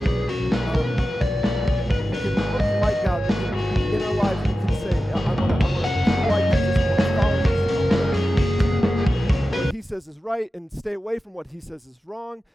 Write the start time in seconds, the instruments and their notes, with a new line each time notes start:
Already playing: lead electric guitar G#4
0.06 fingered electric bass B1, clean electric guitar D4 B4, kick, closed hi-hat
0.29 clean electric guitar C#4 A#4, lead electric guitar F#4, closed hi-hat
0.40 fingered electric bass B1
0.52 fingered electric bass B1, clean electric guitar B3 G#4, lead electric guitar B4, snare, closed hi-hat
0.75 fingered electric bass B2, clean electric guitar C#4 A#4, lead electric guitar B4, kick, closed hi-hat
0.98 clean electric guitar B3 F#4, kick, closed hi-hat
1.21 fingered electric bass B1, lead electric guitar D5, kick, closed hi-hat
1.44 fingered electric bass B1, clean electric guitar B3 F#4, lead electric guitar D5, snare, closed hi-hat
1.67 fingered electric bass B1, clean electric guitar B3 G#4, kick, open hi-hat
1.90 fingered electric bass G#1, clean electric guitar D#4 B4, lead electric guitar B4, kick, closed hi-hat
2.13 clean electric guitar C#4 A#4, lead electric guitar B4, closed hi-hat
2.25 fingered electric bass G#1
2.37 fingered electric bass G#1, clean electric guitar B3 G#4, snare, closed hi-hat
2.60 fingered electric bass G#2, clean electric guitar D#4 B4, lead electric guitar D#5, kick, closed hi-hat
2.82 clean electric guitar B3 F#4, lead electric guitar D#5, kick, closed hi-hat
3.05 fingered electric bass G#1, clean electric guitar B3 G#4, lead electric guitar C#5, kick, closed hi-hat
3.29 fingered electric bass G#1, clean electric guitar B3 F#4, lead electric guitar B4, snare, closed hi-hat
3.52 fingered electric bass G#1, clean electric guitar B3 G#4, lead electric guitar F#4, open hi-hat
3.76 fingered electric bass G#1, clean electric guitar D#4 B4, kick, closed hi-hat
3.99 clean electric guitar B3 G#4, closed hi-hat
4.11 fingered electric bass G#1
4.22 fingered electric bass G#1, clean electric guitar B3 F#4, snare, closed hi-hat
4.45 fingered electric bass G#2, clean electric guitar B3 G#4, kick, closed hi-hat
4.68 clean electric guitar D#4 A#4, kick, closed hi-hat
4.91 fingered electric bass G#1, kick, closed hi-hat
5.15 fingered electric bass G#1, clean electric guitar B3 G#4, snare
5.26 high tom
5.37 fingered electric bass G#1, clean electric guitar A#3 F#4, mid tom
5.49 floor tom
5.61 fingered electric bass F#1, clean electric guitar F#4 C#5, kick, crash
5.84 clean electric guitar C#4 A#4, lead electric guitar F#5, closed hi-hat
5.96 fingered electric bass F#1
6.07 fingered electric bass F#1, clean electric guitar C#4 G#4, snare, closed hi-hat
6.24 lead electric guitar F5
6.29 fingered electric bass F#2, clean electric guitar C#4 A#4, lead electric guitar D#5, closed hi-hat
6.52 fingered electric bass F#1, clean electric guitar A#3 F#4, lead electric guitar C#5, kick, closed hi-hat
6.76 fingered electric bass F#1, clean electric guitar B3 G#4, kick, closed hi-hat
6.98 fingered electric bass F#1, clean electric guitar A#3 F#4, lead electric guitar C#5, snare, closed hi-hat
7.21 fingered electric bass F1, clean electric guitar C#4 A#4, kick, open hi-hat
7.45 fingered electric bass F#1, clean electric guitar F#4 C#5, lead electric guitar A#4, kick, closed hi-hat
7.68 clean electric guitar C#4 A#4, closed hi-hat
7.79 fingered electric bass F#1
7.91 fingered electric bass F#1, clean electric guitar C#4 G#4, lead electric guitar A#4, snare, closed hi-hat
8.13 fingered electric bass F#2, clean electric guitar C#4 A#4, lead electric guitar G#4, closed hi-hat
8.37 fingered electric bass F#1, clean electric guitar A#3 F#4, kick, closed hi-hat
8.61 fingered electric bass F#1, kick, closed hi-hat
8.83 fingered electric bass F#1, clean electric guitar A#3 F#4, snare, closed hi-hat
9.06 fingered electric bass B1, clean electric guitar B3 G#4, kick, open hi-hat
9.30 fingered electric bass C#2, clean electric guitar F4 C#5, kick, closed hi-hat
9.53 clean electric guitar C#4 A#4, lead electric guitar B4, closed hi-hat
9.64 fingered electric bass C#2